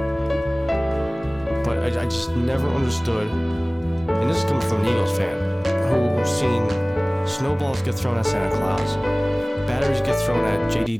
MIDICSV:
0, 0, Header, 1, 5, 480
1, 0, Start_track
1, 0, Key_signature, 2, "minor"
1, 0, Tempo, 521286
1, 1854, Time_signature, 4, 2, 24, 8
1, 10004, End_track
2, 0, Start_track
2, 0, Title_t, "Grand piano"
2, 0, Program_c, 0, 0
2, 0, Note_on_c, 0, 64, 77
2, 0, Note_on_c, 0, 73, 86
2, 130, Control_c, 0, 64, 127
2, 262, Note_off_c, 0, 73, 0
2, 276, Note_off_c, 0, 64, 0
2, 276, Note_on_c, 0, 73, 98
2, 304, Note_on_c, 0, 64, 62
2, 620, Note_off_c, 0, 73, 0
2, 633, Note_on_c, 0, 76, 101
2, 635, Note_off_c, 0, 64, 0
2, 648, Note_on_c, 0, 52, 53
2, 653, Note_on_c, 0, 57, 49
2, 659, Note_on_c, 0, 61, 58
2, 662, Note_on_c, 0, 67, 77
2, 1335, Note_off_c, 0, 52, 0
2, 1338, Note_off_c, 0, 57, 0
2, 1341, Note_off_c, 0, 61, 0
2, 1342, Note_off_c, 0, 67, 0
2, 1349, Note_on_c, 0, 73, 77
2, 1384, Note_on_c, 0, 64, 69
2, 1386, Note_off_c, 0, 76, 0
2, 1593, Note_on_c, 0, 71, 79
2, 1603, Note_off_c, 0, 64, 0
2, 1609, Note_off_c, 0, 73, 0
2, 1625, Control_c, 0, 64, 0
2, 1627, Note_on_c, 0, 64, 63
2, 1807, Control_c, 0, 64, 127
2, 2332, Note_on_c, 0, 52, 53
2, 2336, Note_on_c, 0, 55, 47
2, 2341, Note_on_c, 0, 59, 54
2, 3006, Note_off_c, 0, 71, 0
2, 3017, Note_off_c, 0, 52, 0
2, 3019, Note_off_c, 0, 55, 0
2, 3022, Note_off_c, 0, 59, 0
2, 3023, Note_off_c, 0, 64, 0
2, 3051, Note_on_c, 0, 52, 45
2, 3057, Note_on_c, 0, 55, 43
2, 3059, Note_on_c, 0, 59, 55
2, 3268, Note_off_c, 0, 52, 0
2, 3271, Note_off_c, 0, 55, 0
2, 3273, Note_off_c, 0, 59, 0
2, 3761, Note_on_c, 0, 69, 84
2, 3770, Note_on_c, 0, 52, 56
2, 3773, Note_on_c, 0, 57, 51
2, 3778, Note_on_c, 0, 61, 69
2, 3785, Control_c, 0, 64, 0
2, 3963, Control_c, 0, 64, 127
2, 3986, Note_off_c, 0, 69, 0
2, 4000, Note_on_c, 0, 69, 83
2, 4002, Note_off_c, 0, 61, 0
2, 4021, Note_on_c, 0, 61, 55
2, 4091, Note_off_c, 0, 52, 0
2, 4093, Note_off_c, 0, 57, 0
2, 4464, Note_off_c, 0, 61, 0
2, 4481, Note_on_c, 0, 71, 104
2, 4501, Note_off_c, 0, 69, 0
2, 4501, Note_on_c, 0, 62, 69
2, 5180, Note_off_c, 0, 62, 0
2, 5203, Note_on_c, 0, 73, 96
2, 5223, Note_on_c, 0, 64, 77
2, 5229, Note_off_c, 0, 71, 0
2, 5258, Note_off_c, 0, 73, 0
2, 5276, Note_off_c, 0, 64, 0
2, 5443, Note_on_c, 0, 74, 95
2, 5450, Note_on_c, 0, 50, 55
2, 5457, Note_on_c, 0, 57, 52
2, 5461, Note_on_c, 0, 61, 62
2, 5463, Note_on_c, 0, 66, 78
2, 5465, Control_c, 0, 64, 0
2, 5630, Control_c, 0, 64, 127
2, 5671, Note_off_c, 0, 74, 0
2, 5682, Note_off_c, 0, 66, 0
2, 5686, Note_on_c, 0, 71, 94
2, 5703, Note_on_c, 0, 62, 76
2, 5771, Note_off_c, 0, 50, 0
2, 5774, Note_off_c, 0, 57, 0
2, 5776, Note_off_c, 0, 61, 0
2, 5908, Note_off_c, 0, 71, 0
2, 5922, Note_off_c, 0, 62, 0
2, 5922, Note_on_c, 0, 71, 101
2, 5938, Note_on_c, 0, 62, 67
2, 6382, Note_off_c, 0, 62, 0
2, 6411, Note_on_c, 0, 69, 79
2, 6422, Note_off_c, 0, 71, 0
2, 6422, Note_on_c, 0, 61, 59
2, 7335, Note_off_c, 0, 69, 0
2, 7341, Note_off_c, 0, 61, 0
2, 7599, Note_on_c, 0, 69, 89
2, 7620, Note_on_c, 0, 62, 68
2, 7626, Control_c, 0, 64, 0
2, 7761, Control_c, 0, 64, 127
2, 7824, Note_off_c, 0, 69, 0
2, 7838, Note_on_c, 0, 69, 85
2, 7840, Note_off_c, 0, 62, 0
2, 7847, Note_on_c, 0, 55, 51
2, 7854, Note_on_c, 0, 57, 46
2, 7857, Note_on_c, 0, 59, 52
2, 7860, Note_on_c, 0, 61, 60
2, 8304, Note_off_c, 0, 61, 0
2, 8320, Note_on_c, 0, 71, 96
2, 8341, Note_off_c, 0, 69, 0
2, 8344, Note_on_c, 0, 62, 78
2, 8534, Note_off_c, 0, 55, 0
2, 8538, Note_off_c, 0, 57, 0
2, 8540, Note_off_c, 0, 59, 0
2, 9023, Note_off_c, 0, 62, 0
2, 9037, Note_on_c, 0, 73, 95
2, 9057, Note_on_c, 0, 67, 75
2, 9069, Note_off_c, 0, 71, 0
2, 9279, Note_off_c, 0, 67, 0
2, 9283, Note_on_c, 0, 74, 104
2, 9293, Note_off_c, 0, 73, 0
2, 9304, Note_on_c, 0, 69, 81
2, 9307, Control_c, 0, 64, 0
2, 9443, Control_c, 0, 64, 127
2, 9522, Note_on_c, 0, 71, 100
2, 9523, Note_off_c, 0, 69, 0
2, 9528, Note_on_c, 0, 52, 55
2, 9533, Note_on_c, 0, 57, 48
2, 9536, Note_off_c, 0, 74, 0
2, 9539, Note_on_c, 0, 59, 62
2, 9540, Note_on_c, 0, 64, 76
2, 9743, Note_off_c, 0, 71, 0
2, 9757, Note_on_c, 0, 71, 84
2, 9761, Note_off_c, 0, 64, 0
2, 9775, Note_on_c, 0, 62, 64
2, 10004, Note_off_c, 0, 52, 0
2, 10004, Note_off_c, 0, 57, 0
2, 10004, Note_off_c, 0, 59, 0
2, 10004, Note_off_c, 0, 62, 0
2, 10004, Note_off_c, 0, 71, 0
2, 10004, End_track
3, 0, Start_track
3, 0, Title_t, "String section"
3, 0, Program_c, 1, 48
3, 0, Note_on_c, 1, 49, 72
3, 0, Note_on_c, 1, 61, 69
3, 0, Note_on_c, 1, 64, 66
3, 0, Note_on_c, 1, 69, 75
3, 1600, Note_off_c, 1, 69, 0
3, 1601, Note_off_c, 1, 49, 0
3, 1601, Note_off_c, 1, 61, 0
3, 1624, Note_on_c, 1, 52, 66
3, 1624, Note_on_c, 1, 67, 60
3, 1626, Note_on_c, 1, 71, 80
3, 3738, Note_off_c, 1, 64, 0
3, 3757, Note_off_c, 1, 52, 0
3, 3757, Note_off_c, 1, 67, 0
3, 3758, Note_off_c, 1, 71, 0
3, 3776, Note_on_c, 1, 64, 67
3, 3777, Note_on_c, 1, 69, 81
3, 3777, Note_on_c, 1, 73, 68
3, 3778, Note_on_c, 1, 54, 73
3, 5438, Note_off_c, 1, 64, 0
3, 5438, Note_off_c, 1, 69, 0
3, 5438, Note_off_c, 1, 73, 0
3, 5439, Note_off_c, 1, 54, 0
3, 5459, Note_on_c, 1, 57, 67
3, 5459, Note_on_c, 1, 59, 59
3, 5465, Note_on_c, 1, 50, 79
3, 7594, Note_off_c, 1, 59, 0
3, 7595, Note_off_c, 1, 57, 0
3, 7600, Note_on_c, 1, 69, 69
3, 7601, Note_on_c, 1, 71, 89
3, 7603, Note_on_c, 1, 55, 82
3, 9263, Note_off_c, 1, 50, 0
3, 9270, Note_off_c, 1, 69, 0
3, 9271, Note_off_c, 1, 71, 0
3, 9272, Note_off_c, 1, 55, 0
3, 9290, Note_on_c, 1, 64, 80
3, 9292, Note_on_c, 1, 59, 64
3, 9293, Note_on_c, 1, 57, 75
3, 10004, Note_off_c, 1, 57, 0
3, 10004, Note_off_c, 1, 59, 0
3, 10004, Note_off_c, 1, 64, 0
3, 10004, End_track
4, 0, Start_track
4, 0, Title_t, "Fingered electric bass"
4, 0, Program_c, 2, 33
4, 0, Note_on_c, 2, 37, 99
4, 134, Note_off_c, 2, 37, 0
4, 170, Note_on_c, 2, 37, 93
4, 369, Note_off_c, 2, 37, 0
4, 417, Note_on_c, 2, 37, 90
4, 613, Note_off_c, 2, 37, 0
4, 660, Note_on_c, 2, 37, 78
4, 953, Note_off_c, 2, 37, 0
4, 1135, Note_on_c, 2, 37, 85
4, 1332, Note_off_c, 2, 37, 0
4, 1378, Note_on_c, 2, 37, 83
4, 1617, Note_off_c, 2, 37, 0
4, 1617, Note_on_c, 2, 40, 97
4, 2009, Note_off_c, 2, 40, 0
4, 2093, Note_on_c, 2, 40, 95
4, 2290, Note_off_c, 2, 40, 0
4, 2334, Note_on_c, 2, 40, 98
4, 2531, Note_off_c, 2, 40, 0
4, 2573, Note_on_c, 2, 40, 81
4, 2868, Note_off_c, 2, 40, 0
4, 3051, Note_on_c, 2, 40, 91
4, 3249, Note_off_c, 2, 40, 0
4, 3291, Note_on_c, 2, 40, 89
4, 3489, Note_off_c, 2, 40, 0
4, 3532, Note_on_c, 2, 40, 89
4, 3730, Note_off_c, 2, 40, 0
4, 3769, Note_on_c, 2, 42, 105
4, 3967, Note_off_c, 2, 42, 0
4, 4012, Note_on_c, 2, 42, 88
4, 4209, Note_off_c, 2, 42, 0
4, 4249, Note_on_c, 2, 42, 99
4, 4448, Note_off_c, 2, 42, 0
4, 4490, Note_on_c, 2, 42, 81
4, 4787, Note_off_c, 2, 42, 0
4, 4968, Note_on_c, 2, 42, 82
4, 5167, Note_off_c, 2, 42, 0
4, 5206, Note_on_c, 2, 42, 88
4, 5406, Note_off_c, 2, 42, 0
4, 5450, Note_on_c, 2, 42, 104
4, 5845, Note_off_c, 2, 42, 0
4, 5929, Note_on_c, 2, 42, 86
4, 6127, Note_off_c, 2, 42, 0
4, 6170, Note_on_c, 2, 42, 92
4, 6368, Note_off_c, 2, 42, 0
4, 6407, Note_on_c, 2, 42, 91
4, 6705, Note_off_c, 2, 42, 0
4, 6889, Note_on_c, 2, 42, 93
4, 7088, Note_off_c, 2, 42, 0
4, 7124, Note_on_c, 2, 42, 77
4, 7325, Note_off_c, 2, 42, 0
4, 7369, Note_on_c, 2, 42, 88
4, 7568, Note_off_c, 2, 42, 0
4, 7609, Note_on_c, 2, 31, 106
4, 7808, Note_off_c, 2, 31, 0
4, 7849, Note_on_c, 2, 31, 104
4, 8048, Note_off_c, 2, 31, 0
4, 8088, Note_on_c, 2, 31, 104
4, 8287, Note_off_c, 2, 31, 0
4, 8331, Note_on_c, 2, 31, 86
4, 8628, Note_off_c, 2, 31, 0
4, 8810, Note_on_c, 2, 31, 96
4, 9008, Note_off_c, 2, 31, 0
4, 9053, Note_on_c, 2, 31, 91
4, 9250, Note_off_c, 2, 31, 0
4, 9294, Note_on_c, 2, 33, 93
4, 9688, Note_off_c, 2, 33, 0
4, 9775, Note_on_c, 2, 33, 92
4, 9972, Note_off_c, 2, 33, 0
4, 10004, End_track
5, 0, Start_track
5, 0, Title_t, "Drums"
5, 4250, Note_on_c, 9, 39, 92
5, 4342, Note_off_c, 9, 39, 0
5, 5212, Note_on_c, 9, 39, 82
5, 5304, Note_off_c, 9, 39, 0
5, 6172, Note_on_c, 9, 39, 89
5, 6264, Note_off_c, 9, 39, 0
5, 7134, Note_on_c, 9, 39, 82
5, 7227, Note_off_c, 9, 39, 0
5, 8092, Note_on_c, 9, 39, 89
5, 8184, Note_off_c, 9, 39, 0
5, 9053, Note_on_c, 9, 39, 79
5, 9145, Note_off_c, 9, 39, 0
5, 10004, End_track
0, 0, End_of_file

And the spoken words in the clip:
But I, I just never understood, and this is coming from an Eagles fan who's seen snowballs get thrown at Santa Claus, batteries get thrown at JD